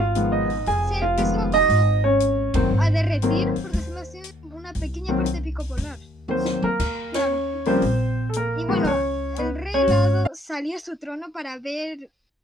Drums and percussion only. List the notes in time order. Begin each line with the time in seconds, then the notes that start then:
0.15 closed hi-hat
0.50 open hi-hat
0.66 open hi-hat
1.17 closed hi-hat
1.52 open hi-hat
1.70 open hi-hat
2.20 closed hi-hat
2.54 kick, ride
3.22 closed hi-hat
3.56 open hi-hat
3.73 open hi-hat
4.24 closed hi-hat
4.75 open hi-hat
5.26 closed hi-hat
5.60 open hi-hat
5.78 open hi-hat
6.28 mid tom
6.45 snare
6.62 mid tom
6.80 kick, snare, crash
7.14 snare, ride
7.65 open hi-hat
7.82 open hi-hat
8.33 closed hi-hat
8.85 open hi-hat
9.36 closed hi-hat
9.88 open hi-hat